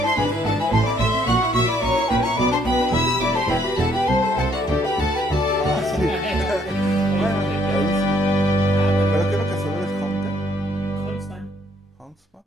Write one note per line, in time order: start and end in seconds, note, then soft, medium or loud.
0.00 0.16 G#2 medium
0.00 0.18 E4 medium
0.00 0.18 C5 loud
0.00 0.17 A5 medium
0.05 0.20 E4 medium
0.05 0.18 C6 loud
0.17 0.26 G#1 medium
0.17 0.25 G#2 medium
0.17 0.43 G#2 medium
0.17 0.30 D4 medium
0.17 0.33 D4 medium
0.17 0.45 B4 loud
0.17 0.23 G#5 loud
0.17 0.25 B5 loud
0.31 0.45 E4 medium
0.31 0.46 E4 medium
0.45 0.53 G#1 medium
0.45 0.53 G#2 medium
0.45 0.71 G#2 medium
0.45 0.58 D4 medium
0.45 0.60 D4 medium
0.45 0.50 A4 medium
0.45 0.51 F#5 medium
0.45 0.58 A5 loud
0.58 0.72 E4 medium
0.58 0.73 E4 medium
0.58 0.72 B4 medium
0.58 0.72 G#5 loud
0.58 0.65 B5 medium
0.71 0.80 A1 loud
0.71 0.80 A2 loud
0.71 0.98 A2 medium
0.71 0.85 A3 medium
0.71 0.86 C5 loud
0.71 0.79 A5 loud
0.71 0.85 C6 loud
0.86 1.00 C4 medium
0.86 1.01 E4 medium
0.86 1.00 D5 loud
0.86 0.98 B5 medium
0.86 0.92 D6 loud
0.99 1.08 A1 medium
0.99 1.08 A2 medium
0.99 1.25 A2 medium
0.99 1.13 A3 medium
0.99 1.15 C5 medium
0.99 1.28 E5 loud
0.99 1.26 C6 loud
0.99 1.07 E6 loud
1.12 1.27 C4 medium
1.12 1.28 E4 medium
1.26 1.36 A#1 medium
1.26 1.35 A#2 loud
1.26 1.53 A#2 medium
1.26 1.40 F#4 medium
1.26 1.55 F#5 loud
1.26 1.54 C#6 loud
1.26 1.35 F#6 loud
1.40 1.54 E4 medium
1.40 1.57 E4 medium
1.53 1.63 A#1 loud
1.53 1.63 A#2 medium
1.53 1.68 F#4 medium
1.53 1.68 E5 loud
1.53 1.60 C#6 loud
1.53 1.69 E6 loud
1.57 1.81 A#2 medium
1.57 1.70 C#5 medium
1.66 1.81 E4 medium
1.66 1.82 D5 loud
1.66 1.81 B5 medium
1.66 1.83 D6 loud
1.70 1.84 E4 medium
1.80 1.91 A#1 medium
1.80 1.90 A#2 medium
1.80 2.08 A#2 medium
1.80 1.97 C#4 medium
1.80 1.94 F#4 medium
1.80 2.10 C#5 loud
1.80 2.10 A#5 loud
1.80 2.10 C#6 loud
1.94 2.11 D4 medium
1.94 2.09 E4 medium
2.08 2.19 A#1 medium
2.08 2.18 A#2 loud
2.08 2.35 A#2 medium
2.08 2.25 C#4 medium
2.08 2.23 F#4 medium
2.08 2.23 B4 loud
2.08 2.25 G5 loud
2.08 2.15 B5 loud
2.22 2.37 E4 medium
2.22 2.38 E4 medium
2.22 2.37 C#5 medium
2.22 2.39 A#5 loud
2.22 2.38 C#6 loud
2.35 2.46 B1 medium
2.35 2.45 B2 loud
2.35 2.63 B2 medium
2.35 2.49 B3 medium
2.35 2.51 D5 loud
2.35 2.51 B5 loud
2.35 2.52 D6 loud
2.50 2.65 D4 medium
2.50 2.67 D4 medium
2.50 2.57 C5 loud
2.50 2.58 A5 medium
2.50 2.58 C6 loud
2.64 2.74 B1 loud
2.64 2.73 B2 medium
2.64 2.90 B2 medium
2.64 2.79 B3 medium
2.64 2.80 B4 medium
2.64 2.93 B4 loud
2.64 2.95 G5 loud
2.64 2.93 B5 loud
2.78 2.93 D4 medium
2.78 2.94 D4 medium
2.91 3.01 E1 medium
2.91 3.00 E2 loud
2.91 3.19 E2 medium
2.91 3.05 E4 medium
2.91 3.01 E5 loud
2.91 3.21 B5 loud
2.91 3.21 E6 loud
3.06 3.21 G4 medium
3.06 3.22 G4 medium
3.20 3.29 E1 medium
3.20 3.28 E2 medium
3.20 3.47 E2 medium
3.20 3.35 E4 medium
3.20 3.35 D5 loud
3.20 3.36 E5 medium
3.20 3.37 B5 loud
3.20 3.35 D6 loud
3.35 3.50 G4 medium
3.35 3.50 C5 medium
3.35 3.49 A5 loud
3.35 3.50 C6 loud
3.48 3.58 E1 medium
3.48 3.56 E2 loud
3.48 3.75 E2 medium
3.48 3.65 E4 medium
3.48 3.63 E4 medium
3.48 3.79 B4 loud
3.48 3.57 G5 loud
3.48 3.79 B5 loud
3.63 3.79 F#4 medium
3.63 3.79 G4 medium
3.77 3.87 E1 medium
3.77 3.85 E2 medium
3.77 4.05 E2 medium
3.77 3.94 E4 medium
3.77 3.93 A4 loud
3.77 3.93 F#5 medium
3.77 3.94 A5 loud
3.92 4.08 G4 medium
3.92 4.07 B4 medium
3.92 4.09 G5 loud
3.92 4.08 B5 loud
4.07 4.15 C2 medium
4.07 4.16 C2 medium
4.07 4.35 C2 medium
4.07 4.38 C5 loud
4.07 4.22 C5 medium
4.07 4.40 A5 loud
4.07 4.16 C6 loud
4.22 4.39 E4 medium
4.22 4.38 A4 medium
4.38 4.46 C2 medium
4.38 4.66 C2 medium
4.38 4.53 A4 loud
4.38 4.53 C5 medium
4.38 4.55 C5 medium
4.38 4.53 F#5 loud
4.38 4.44 A5 loud
4.52 4.69 E4 medium
4.52 4.68 F#4 medium
4.52 4.67 A4 medium
4.52 4.68 D5 medium
4.52 4.60 F#5 loud
4.68 4.76 D2 medium
4.68 4.97 D2 medium
4.68 4.84 G4 medium
4.68 4.83 A4 medium
4.68 4.86 D5 medium
4.68 4.75 G5 loud
4.83 4.99 G4 medium
4.83 5.01 G4 medium
4.83 4.99 B4 medium
4.83 5.01 G5 medium
4.83 5.00 B5 loud
4.98 5.06 D2 medium
4.98 5.28 D2 medium
4.98 5.07 D2 medium
4.98 5.14 A4 medium
4.98 5.15 A4 medium
4.98 5.16 C5 medium
4.98 5.17 F#5 loud
4.98 5.16 A5 loud
5.14 5.31 G4 medium
5.14 5.32 G4 medium
5.14 5.31 B4 medium
5.14 5.32 G5 medium
5.14 5.32 B5 loud
5.30 5.39 D2 medium
5.30 5.61 D2 medium
5.30 5.49 C4 medium
5.30 5.63 A4 medium
5.30 5.47 A4 medium
5.30 5.64 D5 loud
5.30 5.65 A5 loud
5.48 5.64 D4 medium
5.48 5.65 G4 medium
5.63 5.72 D2 medium
5.63 5.95 D2 medium
5.63 5.72 D2 medium
5.63 5.82 C4 medium
5.63 5.80 F#4 medium
5.63 5.81 A4 medium
5.63 5.83 D5 medium
5.63 5.81 F#5 loud
5.79 5.97 G4 medium
5.79 5.98 G4 medium
5.79 5.98 E5 medium
5.79 5.99 G5 medium
5.95 6.06 D2 medium
5.95 6.30 D2 medium
5.95 6.07 D2 medium
5.95 6.66 A4 loud
5.95 6.14 A4 medium
5.95 6.68 F#5 medium
5.95 6.69 A5 medium
6.15 6.33 F#4 medium
6.15 6.34 F#4 medium
6.33 6.65 D2 medium
6.33 6.41 D2 medium
6.33 6.51 A4 medium
6.33 6.52 C5 medium
6.51 6.69 F#4 medium
6.67 11.08 G1 medium
6.67 11.08 G2 medium
6.67 11.08 G3 medium
6.67 11.07 G4 medium
6.67 11.09 B4 medium
6.67 11.10 D5 medium
6.67 11.09 G5 loud
6.75 11.15 B3 medium
6.83 11.22 D4 medium
6.89 11.29 G4 medium
6.97 11.36 D5 medium